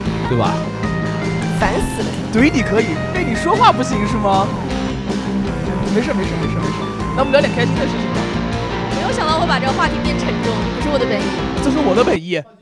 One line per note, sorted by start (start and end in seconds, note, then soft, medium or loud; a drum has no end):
0.04 0.40 A1 medium
0.04 0.23 A2 medium
0.04 0.24 E3 medium
0.04 0.24 A3 loud
0.04 kick loud
0.04 open hi-hat medium
0.25 0.43 A2 medium
0.25 0.43 E3 medium
0.25 0.44 C5 medium
0.25 kick medium
0.44 0.62 A1 loud
0.44 0.62 A2 medium
0.44 0.62 E3 medium
0.44 0.63 D#5 medium
0.44 snare loud
0.44 open hi-hat medium
0.63 0.82 A1 medium
0.63 0.82 A2 medium
0.63 0.82 E3 medium
0.63 0.83 C5 medium
0.83 1.01 C2 loud
0.83 1.01 A2 medium
0.83 1.01 E3 medium
0.83 1.21 D#5 medium
0.83 kick loud
0.83 snare medium
1.02 1.20 A1 medium
1.02 1.20 A2 medium
1.02 1.20 E3 medium
1.02 snare medium
1.22 1.39 C2 medium
1.22 1.40 A2 medium
1.22 1.40 E3 medium
1.22 1.42 F5 medium
1.22 snare medium
1.41 1.59 A1 medium
1.41 1.59 A2 medium
1.41 1.59 E3 medium
1.41 1.61 G5 medium
1.41 snare medium
1.60 1.95 F1 medium
1.60 1.78 F2 medium
1.60 1.79 C3 medium
1.60 1.79 F3 loud
1.60 1.99 A5 loud
1.60 kick loud
1.60 crash loud
1.79 1.97 F2 medium
1.79 1.98 C3 medium
1.79 kick medium
1.99 2.16 F1 medium
1.99 2.17 F2 medium
1.99 2.17 C3 medium
1.99 snare loud
1.99 open hi-hat medium
2.18 2.36 F1 medium
2.18 2.36 F2 medium
2.18 2.36 C3 medium
2.37 2.56 A1 medium
2.37 2.55 F2 medium
2.37 2.55 C3 medium
2.37 2.57 F5 loud
2.37 kick loud
2.37 open hi-hat medium
2.57 2.75 F1 medium
2.57 2.74 F2 medium
2.57 2.75 C3 medium
2.57 2.77 D#5 medium
2.57 kick medium
2.75 2.94 A1 medium
2.75 2.93 F2 medium
2.75 2.94 C3 medium
2.75 2.96 F5 loud
2.75 snare loud
2.75 open hi-hat medium
2.94 3.13 F1 medium
2.94 3.13 F2 medium
2.94 3.13 C3 medium
2.94 3.14 D#5 loud
3.14 3.50 F1 medium
3.14 3.32 F2 medium
3.14 3.32 C3 medium
3.14 3.34 F5 loud
3.14 kick loud
3.14 open hi-hat medium
3.33 3.51 F2 medium
3.33 3.51 C3 medium
3.33 3.53 D#5 medium
3.33 kick medium
3.52 3.71 F1 medium
3.52 3.71 F2 medium
3.52 3.71 C3 medium
3.52 3.72 F5 loud
3.52 snare loud
3.52 open hi-hat medium
3.72 3.91 F1 medium
3.72 3.90 F2 medium
3.72 3.90 C3 medium
3.72 3.92 D#5 medium
3.91 4.10 A1 medium
3.91 4.09 F2 medium
3.91 4.10 C3 medium
3.91 4.68 C5 loud
3.91 kick loud
3.91 open hi-hat medium
4.11 4.29 F1 medium
4.11 4.29 F2 medium
4.11 4.29 C3 medium
4.11 kick medium
4.30 4.49 A1 medium
4.30 4.47 F2 medium
4.30 4.48 C3 medium
4.30 snare loud
4.30 open hi-hat medium
4.48 4.68 F1 medium
4.48 4.67 F2 medium
4.48 4.67 C3 medium
4.68 5.04 C2 medium
4.68 4.86 C3 loud
4.68 4.87 G3 medium
4.68 4.88 C4 loud
4.68 kick loud
4.68 crash loud
4.87 5.05 C3 medium
4.87 5.06 G3 medium
4.87 kick medium
5.07 5.26 C2 medium
5.07 5.25 C3 medium
5.07 5.25 G3 medium
5.07 snare loud
5.07 open hi-hat medium
5.26 5.44 C2 medium
5.26 5.43 C3 medium
5.26 5.44 G3 medium
5.45 5.64 E2 loud
5.45 5.63 C3 medium
5.45 5.63 G3 medium
5.45 kick loud
5.45 open hi-hat medium
5.64 5.83 C2 medium
5.64 5.82 C3 medium
5.64 5.82 G3 medium
5.64 kick medium
5.83 6.02 E2 medium
5.83 6.01 C3 medium
5.83 6.01 G3 medium
5.83 snare loud
5.83 open hi-hat medium
6.03 6.21 C2 medium
6.03 6.21 C3 medium
6.03 6.21 G3 medium
6.22 6.58 A1 medium
6.22 6.40 A2 medium
6.22 6.40 E3 loud
6.22 6.41 A3 loud
6.22 kick loud
6.22 open hi-hat medium
6.41 6.59 A2 medium
6.41 6.59 E3 medium
6.41 6.61 D6 loud
6.41 kick medium
6.60 6.78 A1 medium
6.60 6.78 A2 medium
6.60 6.78 E3 medium
6.60 6.80 C6 medium
6.60 snare loud
6.60 open hi-hat medium
6.79 6.97 A1 medium
6.79 6.97 A2 medium
6.79 6.97 E3 medium
6.79 7.00 D6 medium
6.99 7.17 C2 medium
6.99 7.17 A2 medium
6.99 7.17 E3 medium
6.99 7.20 C6 medium
6.99 kick loud
6.99 open hi-hat medium
7.18 7.36 A1 medium
7.18 7.35 A2 medium
7.18 7.36 E3 medium
7.18 7.75 A5 loud
7.18 kick medium
7.36 7.54 C2 loud
7.36 7.54 A2 medium
7.36 7.55 E3 loud
7.36 snare loud
7.36 open hi-hat medium
7.56 7.74 A1 medium
7.56 7.74 A2 medium
7.56 7.74 E3 medium
7.56 snare medium
7.75 8.00 A#1 loud
7.75 7.95 A#2 loud
7.75 7.96 F3 loud
7.75 7.96 A#3 loud
7.75 7.96 A#3 medium
7.75 7.95 A#4 medium
7.75 kick loud
7.75 crash medium
7.95 8.13 A#2 medium
7.95 8.13 F3 medium
7.95 8.14 A#3 medium
7.95 8.14 C4 medium
7.95 8.15 C5 medium
8.13 8.25 A#1 loud
8.13 8.32 A#2 medium
8.13 8.33 F3 loud
8.13 8.33 A#3 medium
8.13 8.35 D4 medium
8.13 8.33 D5 medium
8.13 snare loud
8.13 crash medium
8.33 8.45 A#1 medium
8.33 8.50 A#2 medium
8.33 8.50 F3 medium
8.33 8.70 F3 medium
8.33 8.50 A#3 loud
8.33 8.70 F4 medium
8.33 kick loud
8.51 8.64 A#1 medium
8.51 8.69 A#2 loud
8.51 8.69 F3 loud
8.51 8.70 A#3 loud
8.51 kick loud
8.51 crash medium
8.70 8.82 A#1 loud
8.70 8.88 A#2 medium
8.70 8.89 F3 medium
8.70 9.08 G3 medium
8.70 8.89 A#3 loud
8.70 9.07 G4 medium
8.89 9.13 A#1 loud
8.89 9.08 A#2 medium
8.89 9.08 F3 loud
8.89 9.09 A#3 loud
8.89 snare loud
8.89 crash medium
9.09 9.27 A#2 medium
9.09 9.28 F3 medium
9.09 9.28 A#3 loud
9.09 9.28 F4 loud
9.09 kick medium
9.28 9.52 A#1 medium
9.28 9.46 A#2 medium
9.28 9.46 E3 medium
9.28 9.47 F3 loud
9.28 9.47 A#3 loud
9.28 9.46 E4 loud
9.28 kick loud
9.28 crash medium
9.47 9.65 A#2 medium
9.47 9.66 F3 medium
9.47 9.67 A#3 medium
9.47 9.83 D4 medium
9.47 9.83 D5 medium
9.66 9.77 A#1 loud
9.66 9.84 A#2 medium
9.66 9.85 F3 medium
9.66 9.85 A#3 medium
9.66 snare loud
9.66 crash medium
9.84 9.97 A#1 medium
9.84 10.03 A#2 medium
9.84 10.04 F3 medium
9.84 10.05 A#3 loud
9.84 10.05 D4 medium
9.84 10.03 D5 medium
9.84 kick loud
10.04 10.16 A#1 loud
10.04 10.23 A#2 loud
10.04 10.23 F3 loud
10.04 10.24 A#3 loud
10.04 10.24 C4 medium
10.04 10.22 C5 medium
10.04 kick loud
10.04 crash medium
10.22 10.34 A#1 loud
10.22 10.41 A#2 medium
10.22 10.42 F3 medium
10.22 10.43 A#3 loud
10.22 10.43 D4 medium
10.22 10.41 D5 medium
10.42 10.66 A#1 loud
10.42 10.60 A#2 medium
10.42 10.61 F3 medium
10.42 10.69 A#3 loud
10.42 10.61 A#3 loud
10.42 10.70 A#4 medium
10.42 snare loud
10.42 crash medium
10.61 10.79 A#2 medium
10.61 10.80 F3 medium
10.61 10.80 A#3 loud
10.61 kick medium
10.80 11.04 C2 loud
10.80 10.99 C3 loud
10.80 10.99 G3 loud
10.80 10.99 A#3 loud
10.80 11.00 C4 loud
10.80 10.99 A#4 medium
10.80 kick loud
10.80 crash medium
10.99 11.18 C3 medium
10.99 11.19 G3 medium
10.99 11.19 C4 medium
10.99 11.18 C5 medium
11.18 11.30 C2 loud
11.18 11.38 C3 medium
11.18 11.38 G3 loud
11.18 11.39 C4 medium
11.18 11.38 D4 loud
11.18 11.37 D5 medium
11.18 snare loud
11.18 crash medium
11.38 11.50 C2 medium
11.38 11.55 C3 medium
11.38 11.74 E3 medium
11.38 11.56 G3 loud
11.38 11.57 C4 medium
11.38 11.77 E4 medium
11.38 kick medium
11.56 11.69 C2 loud
11.56 11.74 C3 loud
11.56 11.75 G3 loud
11.56 11.76 C4 loud
11.56 kick loud
11.56 crash medium
11.75 11.87 C2 loud
11.75 11.93 C3 loud
11.75 11.93 G3 medium
11.75 12.12 G3 medium
11.75 11.94 C4 loud
11.75 12.16 G4 loud
11.94 12.16 C2 medium
11.94 12.12 C3 medium
11.94 12.13 G3 medium
11.94 12.13 C4 loud
11.94 snare loud
11.94 crash medium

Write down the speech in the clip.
对吧？烦死了你！怼你可以，为你说话不行是吗？没 没事没事没事没事，那我们聊点开心的事情吧。我没有想到会把这个话题变沉重，这不是我的本意。这是我的本意。